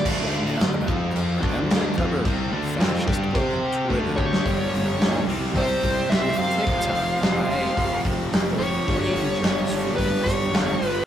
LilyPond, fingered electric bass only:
\new Staff \with { instrumentName = "Fingered electric bass" } { \clef bass \time 4/4 \key d \major \tempo 4 = 109 d,4 d,8 f,4 d,4 f,8 | c,8 d,8 f,8 g,8 c4 d,4 | g,,8 g,,8 cis,8 c,8 c,8 c,8 c,8 fis,8 | f,,8 f,,8 f,,8 f,,8 f,,8 f,,8 f,,8 f,,8 |
g,,8 g,,8 g,,8 g,,8 g,,8 g,,8 g,,8 g,,8 | }